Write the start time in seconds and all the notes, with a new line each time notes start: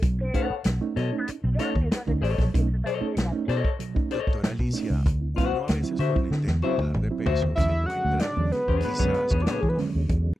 0.02 B1 B2 F#3, kick, closed hi-hat
0.19 C#4 D#4
0.34 A3 C#4 D#4 A4 C#5 F#5, kick, closed hi-hat
0.50 muted fingered electric bass stroke
0.64 B1, snare, closed hi-hat
0.81 A3 C#4 D#4
0.96 B2 F#3 A4 C#5 D#5, snare, closed hi-hat
1.13 A3 C#4 D#4
1.28 muted fingered electric bass stroke, closed hi-hat
1.44 B1 B2 F#3
1.59 A3 C#4 D#4 A4 C#5 D#5, snare, closed hi-hat
1.75 D#2, kick
1.92 snare, closed hi-hat
2.06 D2 A3 C#4 D#4, kick
2.22 A1 A4 C#5 D#5, snare, open hi-hat
2.38 A#1 B2 F#3, kick, snare
2.54 B1 A3 C#4 D#4, kick, closed hi-hat
2.85 B2 F#3 A4 C#5 D#5, closed hi-hat
3.01 A3 C#4 D#4, muted fingered electric bass stroke
3.16 B1 B2 F#3, snare, closed hi-hat
3.32 A3 C#4 D#4
3.48 B2 A4 C#5 D#5, snare, closed hi-hat
3.65 kick
3.79 B2 F#3, closed hi-hat
3.95 A3 C#4 D#4, kick
4.10 C#4 D#4 A4 C#5 D#5, closed hi-hat
4.27 kick
4.42 B2 F#3, snare, closed hi-hat
4.59 B2, kick
4.73 A3 C#4 D#4, snare, open hi-hat
4.89 C#2 C#4 D#4
5.04 D2 D3, kick, closed hi-hat
5.21 C4 E4
5.36 F#3 C4 E4 F#4 C5 F#5, kick, closed hi-hat
5.53 muted fingered electric bass stroke
5.68 D2, snare, closed hi-hat
5.83 F#3 C4 E4
5.99 D3 F#4 C5 E5, snare, closed hi-hat
6.15 F#3 C4 E4, kick
6.31 D3 C4 E4, snare
6.47 E2 D3, snare
6.63 F#3 C4 E4 F#4 C5 E5
6.78 D2, high tom
6.94 A1, mid tom
7.11 F#3 C4 E4
7.26 D2 F#4 C5 E5, floor tom
7.41 D#2 D3, floor tom
7.55 E2 C#3 D3 F#3 G#3 C#4 E5, kick, closed hi-hat
7.86 F#5, closed hi-hat
8.05 D2 D3 F#3 G#3 C#4
8.19 D5, muted fingered electric bass stroke, snare, closed hi-hat
8.37 E2 D3 F#3 G#3 C#4
8.52 G#3 C#4 B4, snare, closed hi-hat
8.68 E2 D4 G#4 C#5, kick
8.83 B4, closed hi-hat
8.99 F#2 D3 F#3 G#3 C#4 D4 G#4 C#5, kick
9.14 closed hi-hat
9.31 E2 D4 G#4 C#5, kick
9.42 D5
9.46 D4 G#4 C#5, snare, closed hi-hat
9.51 B4
9.60 E3 G#4, kick
9.69 B4
9.78 D3 F#3 G#3 C#4, snare, open hi-hat
9.94 D#2 G#3 C#4
10.09 E2, kick, closed hi-hat
10.26 G#3 C#4